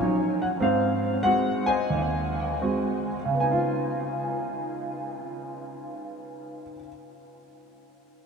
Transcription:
Already playing: C#5
0.01 F#3 C#4 D#4
0.42 F#5
0.60 G#2 C4 C5 F5
1.23 G#3 C4 F#4 F#5
1.66 C5 D#5 G#5
1.90 D#2
2.61 G#3 C4 F#4
3.25 C#3
3.34 B3
3.40 D#4 G#5
3.51 F4

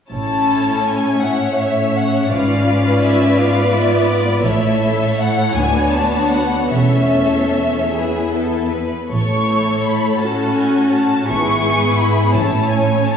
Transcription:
0.10 A1 A2 C#4 E4 A4 C#5 A5
0.86 G#5
1.21 A3 C#4 C#5 E5 F#5
1.60 E5
1.97 F#5
2.30 G#1 G#2 C#4 F4 B4 D5 F5
3.02 E5
3.35 B3 F4 D5 F5
3.72 E5
4.08 D5
4.44 A1 A2 A3 E4 A4 C#5 E5
5.18 F#5
5.53 D2 B3 D4 F#4 G#5
5.92 A5
6.33 F#5
6.71 E1 E2 A3 C#4 A4 C#5 E5
7.93 B3 E4 G#4
8.32 A4
8.71 B4
9.09 A1 A2 A3 E4 A4 C#5 C#6
9.86 B5
10.22 C#4 F#4 A5
10.58 G#5
10.94 A5
11.29 G#1 G#2 B3 E4 G#4 C#6
12.00 B5
12.35 A1 A2 A3 C#4 C#5 A5
12.71 G#5
13.07 A5

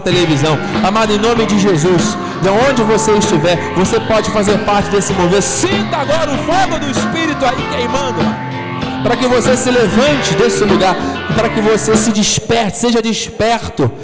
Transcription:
0.11 D2 D3 C4, kick, crash
0.26 D2
0.42 A3, closed hi-hat
0.57 G2
0.74 D3, kick, snare, closed hi-hat
1.04 F2 C4, closed hi-hat
1.36 D3 D4, kick, closed hi-hat
1.51 A1
1.68 A3, closed hi-hat
1.83 G2
1.98 C4 F4, kick, snare, closed hi-hat
2.29 C2 F4, snare, closed hi-hat
2.60 D3 A4, kick, closed hi-hat
2.76 D2
2.91 A3, closed hi-hat
3.08 G2
3.23 D3, kick, snare, closed hi-hat
3.54 F2 C4, closed hi-hat
3.85 D3, kick, closed hi-hat
4.00 A1
4.16 A3, closed hi-hat
4.31 G2
4.47 C4, kick, snare, closed hi-hat
4.78 E2 F4, snare, closed hi-hat
5.09 F2 F3 C4, kick, closed hi-hat
5.26 F2
5.41 A3, closed hi-hat
5.56 A2
5.71 F3, kick, snare, closed hi-hat
5.97 A#3
6.02 A2 C4, closed hi-hat
6.33 F3 D4, kick, closed hi-hat
6.49 C2
6.64 A3 E4, closed hi-hat
6.81 A2
6.96 C4 F4, kick, snare, closed hi-hat
7.27 D2 F4, closed hi-hat
7.45 G4
7.57 F3 A4, kick, closed hi-hat
7.73 F2
7.88 A3, closed hi-hat
8.05 A2
8.20 F3, kick, snare, closed hi-hat
8.51 A2 C4, closed hi-hat
8.81 F3, kick, closed hi-hat
8.98 C2
9.13 A3, closed hi-hat
9.29 A2
9.45 C4, kick, snare, closed hi-hat
9.76 D2 F4, snare
9.91 snare
10.06 D2 D3 A3 D4 G4, kick, crash
10.37 D3 A3 D4, closed hi-hat
10.52 D2 A3 D4, closed hi-hat
10.67 D3 A3 D4 F4, kick, snare, closed hi-hat
10.83 A3 D4
10.99 F2, muted distorted electric guitar stroke, closed hi-hat
11.15 A3 D4 E4
11.31 D2 E4, kick, closed hi-hat
11.46 A3 D4
11.61 D3 A3 D4, closed hi-hat
11.78 C2
11.92 D3 A3 D4, kick, snare, closed hi-hat
12.08 A3 D4

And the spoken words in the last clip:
televisão. Amado, em nome de Jesus, de onde você estiver, você pode fazer parte desse mover. Sinta agora o fogo do Espírito aí queimando, mano para que você se levante desse lugar e para que você se desperte, seja desperto.